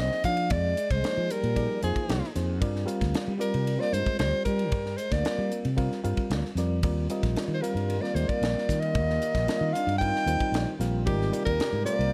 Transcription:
Already playing: reed electric piano F3 A#3 D#4 G#4 C5
0.00 trombone C4, soprano saxophone D#5
0.11 muted fretless electric bass stroke, snare
0.24 fretless electric bass F3, trombone D4, soprano saxophone F5, kick, snare, hi-hat pedal, ride
0.37 ride
0.50 fretless electric bass F2, trombone G#3, soprano saxophone D5, kick, ride
0.77 hi-hat pedal, ride
0.91 fretless electric bass C2, trombone G#3, soprano saxophone C5, kick, ride
1.03 reed electric piano F3 A#3 D#4 G#4 C5, muted fretless electric bass stroke, snare, ride
1.18 fretless electric bass F3
1.30 trombone G3, soprano saxophone A#4, hi-hat pedal, ride
1.43 fretless electric bass A#2, ride
1.55 reed electric piano F3 A#3 D#4 G#4 D5, kick, ride
1.82 fretless electric bass F2, reed electric piano F3 A#3 D#4 G#4 C5, trombone F3, soprano saxophone G#4, hi-hat pedal, ride
1.96 muted fretless electric bass stroke, kick, ride
2.09 fretless electric bass C2, snare, ride
2.22 muted fretless electric bass stroke, snare
2.35 fretless electric bass F2, reed electric piano F3 A#3 D#4 G#4 C5, snare, hi-hat pedal, ride
2.60 fretless electric bass G2, reed electric piano G3 C4 F4 A#4 D5, kick, ride
2.76 snare
2.85 reed electric piano G3 C4 F4 A#4 F5, hi-hat pedal, ride
3.01 fretless electric bass D2, kick, snare, ride
3.14 muted fretless electric bass stroke, snare, ride
3.28 fretless electric bass G3
3.38 reed electric piano G3 C4 F4 A#4 D5, trombone G3, soprano saxophone A#4, hi-hat pedal, ride
3.54 fretless electric bass C3, ride
3.67 ride
3.78 reed electric piano G3 C4 F4 A#4 C5, trombone A#3, soprano saxophone D5, snare
3.93 fretless electric bass G2, trombone G#3, soprano saxophone C5, hi-hat pedal, ride
4.06 muted fretless electric bass stroke, kick, ride
4.19 fretless electric bass D2, trombone G3, soprano saxophone C5, snare, ride
4.34 muted fretless electric bass stroke
4.45 fretless electric bass G3, trombone G3, soprano saxophone A#4, kick, hi-hat pedal, ride
4.59 ride
4.72 fretless electric bass G2, kick, ride
4.86 snare
4.97 trombone G#3, soprano saxophone C5, hi-hat pedal, ride
5.11 fretless electric bass D2, trombone A#3, soprano saxophone D5, kick, snare, ride
5.23 reed electric piano G3 C4 F4 A#4 D5, snare, ride
5.39 fretless electric bass G3
5.51 hi-hat pedal, ride
5.65 fretless electric bass C3, ride
5.76 reed electric piano G3 C4 F4 A#4 F5, kick, ride
5.92 snare
6.04 fretless electric bass G2, reed electric piano G3 C4 F4 A#4 F5, hi-hat pedal, ride
6.17 kick, ride
6.30 fretless electric bass D2, snare, ride
6.44 muted fretless electric bass stroke, snare
6.55 fretless electric bass F2, reed electric piano G3 C4 F4 A#4 D5, snare, hi-hat pedal, ride
6.83 fretless electric bass D#2, analog synth pad D#3 G3 F4, reed electric piano G3 C4 F4 A#4 D5, kick, ride
7.10 reed electric piano G3 C4 F4 A#4 D#5, hi-hat pedal, ride
7.23 fretless electric bass A#1, kick, snare, ride
7.36 muted fretless electric bass stroke, snare, ride
7.48 fretless electric bass D#3
7.54 trombone G#3, soprano saxophone C5
7.61 reed electric piano G3 C4 F4 A#4 F5, soprano saxophone A#4, hi-hat pedal, ride
7.66 trombone G3
7.75 fretless electric bass G2, ride
7.90 ride
8.01 reed electric piano G3 C4 F4 A#4 D5, trombone A#3, soprano saxophone D5, snare
8.15 fretless electric bass D#2, trombone G#3, soprano saxophone C5, hi-hat pedal, ride
8.28 trombone A#3, soprano saxophone D5, kick, ride
8.42 fretless electric bass A#1, snare, ride
8.55 muted fretless electric bass stroke, snare
8.69 fretless electric bass D#3, kick, snare, hi-hat pedal, ride
8.80 trombone A#3, soprano saxophone D#5, ride
8.95 fretless electric bass D#2, kick, ride
9.10 snare
9.22 hi-hat pedal, ride
9.35 fretless electric bass A#1, kick, snare, ride
9.47 reed electric piano G3 C4 F4 A#4 D#5, muted fretless electric bass stroke, snare, ride
9.61 fretless electric bass D#3
9.73 trombone D4, soprano saxophone F5, hi-hat pedal, ride
9.87 fretless electric bass G2, ride
9.98 reed electric piano G3 C4 F4 A#4 F5, trombone D#4, soprano saxophone G5, kick, ride
10.16 snare
10.26 fretless electric bass D#2, reed electric piano G3 C4 F4 A#4 C5, hi-hat pedal, ride
10.40 kick, ride
10.52 fretless electric bass A#1, snare, ride
10.65 muted fretless electric bass stroke
10.79 fretless electric bass A#1, reed electric piano G3 C4 F4 A#4 F5, snare, hi-hat pedal, ride
11.06 fretless electric bass G#1, analog synth pad C3 A#3 G4, trombone D#3, reed electric piano G3 C4 F4 A#4 D5, soprano saxophone G4, kick, ride
11.21 snare
11.31 reed electric piano G3 C4 F4 A#4 D5, hi-hat pedal, ride
11.45 fretless electric bass D#2, trombone G3, soprano saxophone A#4, kick, ride
11.60 muted fretless electric bass stroke, snare, ride
11.73 fretless electric bass G#2
11.85 reed electric piano G3 C4 F4 A#4 C5, trombone A#3, soprano saxophone D5, hi-hat pedal, ride
11.99 fretless electric bass C2, ride

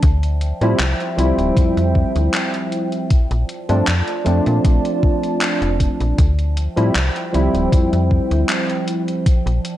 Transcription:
0.03 fm bass D2, ambient pad F3 C5 E5 G5, kick, closed hi-hat
0.23 closed hi-hat
0.41 closed hi-hat
0.61 fm bass A2, tine electric piano F3 G3 C4 E4, closed hi-hat
0.79 fm bass C2, clap, closed hi-hat
1.00 closed hi-hat
1.17 fm bass C2, tine electric piano F3 G3 C4 E4, closed hi-hat
1.38 fm bass D1, closed hi-hat
1.57 fm bass F2, kick, closed hi-hat
1.77 fm bass F2, closed hi-hat
1.95 kick
2.16 fm bass D2, closed hi-hat
2.34 clap, closed hi-hat
2.54 closed hi-hat
2.72 closed hi-hat
2.92 closed hi-hat
3.10 fm bass A#1, ambient pad F4 D5 A5, kick, closed hi-hat
3.31 fm bass A#1, closed hi-hat
3.49 closed hi-hat
3.69 fm bass G2, tine electric piano F3 A3 C4 D4, closed hi-hat
3.87 fm bass F2, clap, closed hi-hat
4.08 closed hi-hat
4.24 fm bass F2, tine electric piano F3 A3 C4 D4, closed hi-hat
4.46 fm bass A#2, closed hi-hat
4.65 fm bass A#1, kick, closed hi-hat
4.85 closed hi-hat
5.03 kick
5.23 closed hi-hat
5.41 clap, closed hi-hat
5.62 fm bass F1, closed hi-hat
5.80 kick, closed hi-hat
6.01 fm bass A#1, closed hi-hat
6.18 fm bass D2, ambient pad F3 C5 E5 G5, kick, closed hi-hat
6.39 closed hi-hat
6.57 closed hi-hat
6.76 fm bass A2, tine electric piano F3 G3 C4 E4, closed hi-hat
6.95 fm bass C2, clap, closed hi-hat
7.16 closed hi-hat
7.32 fm bass C2, tine electric piano F3 G3 C4 E4, closed hi-hat
7.54 fm bass D1, closed hi-hat
7.72 fm bass F2, kick, closed hi-hat
7.93 fm bass F2, closed hi-hat
8.11 kick
8.31 fm bass D2, closed hi-hat
8.49 clap, closed hi-hat
8.70 closed hi-hat
8.88 closed hi-hat
9.08 closed hi-hat
9.26 fm bass A#1, ambient pad D5 A5, kick, closed hi-hat
9.46 fm bass A#1, closed hi-hat
9.65 closed hi-hat

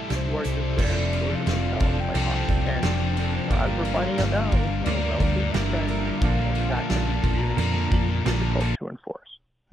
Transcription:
Already playing: clean electric guitar E3 G3 A3 A4, twelve-string acoustic guitar G3 E4 A4, distorted electric guitar A3 E4 A4, string machine A4 E5 C6, soft synth lead E5
0.09 picked electric bass C2, distorted electric guitar G3, twelve-string acoustic guitar C4, clean electric guitar E4, snare, closed hi-hat
0.16 soft synth lead C5
0.43 picked electric bass C2, clean electric guitar G3, distorted electric guitar E4, twelve-string acoustic guitar A4, closed hi-hat
0.48 soft synth lead C5
0.77 picked electric bass F1, distorted electric guitar F2 C3 F3, clean electric guitar F3 C4 D4 A4, kick, crash
0.81 soft synth lead D5
0.95 distorted electric guitar C3 F3
1.13 crash
1.28 distorted electric guitar C3 F3, clean electric guitar C4 D4 A4
1.35 soft synth lead F5
1.46 picked electric bass F1, distorted electric guitar F2 C3 F3, twelve-string acoustic guitar A4, snare, crash
1.80 picked electric bass F1, distorted electric guitar F2 C3 F3, clean electric guitar F3 C4 D4 A4, kick, crash
1.98 soft synth lead G5, muted distorted electric guitar stroke, muted clean electric guitar stroke
2.14 picked electric bass C2, clean electric guitar F3 C4 D4 A4, crash
2.31 distorted electric guitar C3 F3, clean electric guitar C4 D4 A4
2.48 picked electric bass C2, distorted electric guitar F2 C3 F3, clean electric guitar F3 C4 D4 A4, kick, crash
2.66 muted distorted electric guitar stroke, muted clean electric guitar stroke
2.80 picked electric bass F1, distorted electric guitar F2 C3 F3, clean electric guitar F3 C4, snare, crash
2.85 clean electric guitar D4 A4
3.15 distorted electric guitar F2 C3 F3, clean electric guitar F3 C4 D4, crash
3.20 clean electric guitar A4
3.34 clean electric guitar C4 D4 A4
3.49 picked electric bass G1, distorted electric guitar G2 D3 G3, clean electric guitar G2 D3 F3 A#3, soft synth lead F5, kick, crash
3.54 clean electric guitar D4 A#4
3.66 distorted electric guitar D3 G3
3.85 crash
3.99 distorted electric guitar D3 G3, clean electric guitar A#4
4.03 clean electric guitar F3 A#3 D4
4.17 picked electric bass G1, distorted electric guitar G2 D3 G3, twelve-string acoustic guitar D4, snare, crash
4.51 picked electric bass G1, distorted electric guitar G2 D3 G3, clean electric guitar F3 A#3, kick, crash
4.55 clean electric guitar D4 A#4
4.68 muted distorted electric guitar stroke, muted clean electric guitar stroke
4.84 picked electric bass D2, clean electric guitar G2 D3 F3, soft synth lead D5, crash
4.88 clean electric guitar A#3 D4 A#4
5.02 distorted electric guitar D3 G3, clean electric guitar A#4
5.06 clean electric guitar F3 A#3 D4
5.19 picked electric bass D2, distorted electric guitar G2 D3 G3, clean electric guitar F3 A#3, kick, crash
5.23 clean electric guitar D4 A#4
5.37 muted distorted electric guitar stroke, muted clean electric guitar stroke
5.51 picked electric bass G1, distorted electric guitar G2 D3, clean electric guitar G2 D3 F3, soft synth lead E5, snare, crash
5.55 distorted electric guitar G3, clean electric guitar A#3 D4 A#4
5.88 distorted electric guitar G2 D3 G3, clean electric guitar F3 A#3 D4 A#4, crash
6.05 clean electric guitar F3 A#3 D4 A#4
6.18 soft synth lead F5, crash
6.22 picked electric bass A#1, distorted electric guitar A#2 F3 A#3, clean electric guitar A#2 D3 F3 A#3 D4 A4, kick
6.39 distorted electric guitar F3 A#3
6.55 crash
6.70 distorted electric guitar A#3, clean electric guitar D4 A4, soft synth lead A5
6.74 distorted electric guitar F3, clean electric guitar F3 A#3
6.89 picked electric bass A#1, distorted electric guitar A#2 F3 A#3, twelve-string acoustic guitar D4, snare, crash
7.23 picked electric bass A#1, distorted electric guitar A#2 F3 A#3, clean electric guitar F3 A#3 D4 A4, kick, crash
7.38 soft synth lead A#5, muted clean electric guitar stroke, muted distorted electric guitar stroke
7.57 picked electric bass F2, clean electric guitar A#2 D3 F3 A#3 D4 A4, crash
7.73 clean electric guitar F3 A#3 D4 A4, distorted electric guitar F3 A#3
7.91 picked electric bass F2, distorted electric guitar A#2 F3 A#3, clean electric guitar F3 A#3 D4 A4, kick, crash
8.08 muted distorted electric guitar stroke, muted clean electric guitar stroke
8.24 picked electric bass A#1, distorted electric guitar A#2 F3 A#3, clean electric guitar A#2 D3 F3 A#3 D4 A4, snare, crash
8.58 distorted electric guitar A#2 F3 A#3, clean electric guitar F3 A#3 D4 A4, crash

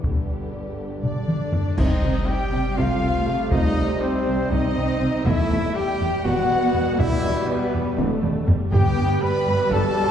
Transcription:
Already playing: violin section B3, french horn section B3
0.04 double bass section G1, cello section G2, viola section D3, trombone section D3 G3, french horn section G4, violin section G4, taiko
1.03 trumpet D4, french horn section D4, violin section D5, flute D5, taiko low-mid
1.28 taiko mid
1.53 taiko low
1.77 double bass section C2, cello section C3, trombone section C3 G3, viola section C4, french horn section D#4, trumpet D#4, violin section D#5, flute D#5, concert bass drum, taiko, crash
2.03 double bass section C2, cello section C3
2.26 viola section G3, french horn section G4, trumpet G4, violin section G5, flute G5
2.52 double bass section C2, cello section C3
2.76 double bass section C2, cello section C3, viola section A3, french horn section F4, trumpet F4, violin section F5, flute F5
3.02 double bass section C2, cello section C3
3.27 double bass section C2, cello section C3
3.51 double bass section C2, cello section C3, trumpet D#4, french horn section D#4, flute D#5, violin section D#5, taiko
3.77 double bass section C2, cello section C3
4.00 viola section G3, french horn section C4, trumpet C4, violin section C5, flute C5
4.27 double bass section C2, cello section C3
4.50 double bass section C2, cello section C3, viola section C4, trumpet D#4, french horn section D#4, violin section D#5, flute D#5
4.76 double bass section C2, cello section C3
5.01 double bass section C2, cello section C3
5.25 double bass section E1, cello section E2, trombone section B2 G3, viola section A3, trumpet E4, french horn section E4, violin section E5, flute F#5, taiko
5.29 flute E5
5.51 double bass section E1, cello section E2
5.75 viola section G3, french horn section G4, trumpet G4, violin section G5, flute G5
6.01 double bass section E1, cello section E2
6.24 double bass section E1, cello section E2, viola section B3, french horn section F#4, trumpet F#4, violin section F#5, flute F#5
6.50 double bass section E1, cello section E2
6.74 double bass section E1, cello section E2
6.99 double bass section E1, cello section E2, viola section G3, french horn section E4, trumpet E4, flute E5, violin section E5, taiko
7.24 double bass section E1, cello section E2
7.47 french horn section B3, trumpet B3, violin section B4, flute B4
7.52 violin section B4
7.74 double bass section E1, cello section E2
7.98 double bass section E1, cello section E2, viola section A3, taiko high
8.23 double bass section E1, cello section E2, taiko mid
8.48 double bass section E1, cello section E2, viola section G3, taiko low
8.72 double bass section G1, timpani G2, cello section G2, trombone section B2 G3, viola section B3, french horn section G4, trumpet G4, violin section G5, flute G5, taiko
8.97 double bass section G1, cello section G2
9.21 viola section G3, trumpet B4, french horn section B4, flute B5, violin section B5
9.47 double bass section G1, cello section G2
9.70 double bass section G1, cello section G2, french horn section A4, trumpet A4, flute A5, violin section A5
9.96 double bass section G1, cello section G2

